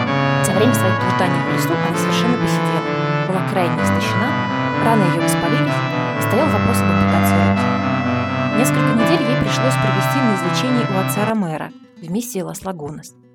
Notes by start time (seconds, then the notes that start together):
0.06 C#3 C#5
0.51 A2
0.98 B2 B4
1.22 C#3
1.45 D3
1.68 E3
1.92 F3 A4
2.39 E3
2.84 D3
3.31 C3
3.53 B2
3.76 G2 B4
4.00 A2
4.24 B2
4.48 C3
4.73 D3
5.19 E3 D5
5.43 D3
5.66 C3 E5
5.90 B2
6.13 A2
6.37 G2
7.07 F5
7.55 B2 E5
7.80 C3
8.03 B2
8.26 C3
8.50 D3
8.74 C5
8.98 E3 D5
9.21 D3
9.45 C3 E5
10.41 E3
10.65 D3
10.90 C3
11.13 B2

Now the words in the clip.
За время своих блужданий в лесу она совершенно посидела, была крайне истощена, раны ее воспалились, и стоял вопрос об ампутации руки. Несколько недель ей пришлось провести на излечении у отца Ромера в миссии Лас-Лагунас.